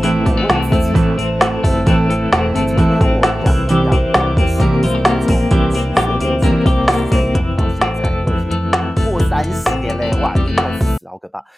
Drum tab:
HH |oooooooo|oooooooo|oooooooo|oooooooo|
SD |--o---o-|--o---o-|--o---o-|--o---o-|
BD |-o-oo--o|o---oo-o|-o-oo--o|o---oo-o|

HH |xxxxxxxo|xxxxxxxo|
SD |--o---o-|--o---o-|
BD |oo-oo--o|o---oo-o|